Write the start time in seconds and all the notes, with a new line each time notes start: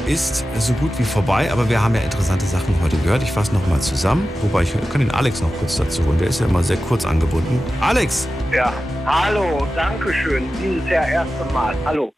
0.06 C2 C3 E3 G3 C4 E4, kick, open hi-hat
0.10 C5
0.31 C2 C4, kick, open hi-hat
0.54 C2 E4, open hi-hat
0.77 C2 G4, kick, open hi-hat
1.01 C2 C4, snare, open hi-hat
1.25 C2 E4, open hi-hat
1.48 C2 C4, open hi-hat
1.62 snare
1.72 C3 E3 G3 C4 E4 C5, open hi-hat
1.95 C2 C3 E3 G3 C4 E4, kick, open hi-hat
2.00 C5
2.20 C2 C4, kick, open hi-hat
2.44 C2 E4, open hi-hat
2.67 C2 G4, kick, open hi-hat
2.91 C2 C4, snare, open hi-hat
3.14 C2 E4, open hi-hat
3.37 C2 C4, open hi-hat
3.62 C2 E3 G3 C4 E4 C5, open hi-hat
3.66 C3 E3
3.86 E1 E2 B2 E3 G3 B3 D4 E4 B4, kick, open hi-hat
4.10 E1 B3, kick, open hi-hat
4.35 E1 D4, open hi-hat
4.58 E1 G4, kick, open hi-hat
4.82 E1 B3, snare, open hi-hat
5.06 E1 D4, open hi-hat
5.30 E1 B3, open hi-hat
5.53 E3 G3 B3 D4 E4 B4, open hi-hat
5.76 E1 E2 B2 E3 G3 B3 D4 E4 B4, kick, open hi-hat
6.01 E1 B3, kick, open hi-hat
6.26 E1 D4, open hi-hat
6.49 E1 G4, kick, open hi-hat
6.73 E1 B3, snare, open hi-hat
6.97 E1 D4, open hi-hat
7.21 E1 B3, kick, open hi-hat
7.33 snare
7.45 E1 G3 B3 D4 E4 B4, open hi-hat
7.49 E3
7.69 C2 C3 E3 G3 C4 E4, kick, open hi-hat
7.73 C5
7.92 C2 C4, kick, open hi-hat
8.15 C2 E4, open hi-hat
8.39 C2 G4, kick, open hi-hat
8.64 C2 C4, snare, open hi-hat
8.89 C2 E4, open hi-hat
9.12 C2 C4, open hi-hat
9.26 snare
9.36 C3 E3 G3 C4 E4 C5, open hi-hat
9.59 C2 C3 E3 G3 C4 E4, kick, open hi-hat
9.63 C5
9.83 C2 C4, kick, open hi-hat
10.07 C2 E4, open hi-hat
10.30 C2 G4, kick, open hi-hat
10.53 C2 C4, snare, open hi-hat
10.78 C2 E4, open hi-hat
11.02 C2 C4, open hi-hat
11.25 C2 C3 E3 G3 C4 E4 C5, open hi-hat
11.49 E1 E2 B2 E3 G3 B3 D4 E4 B4, kick, open hi-hat
11.73 E1 B3, kick, open hi-hat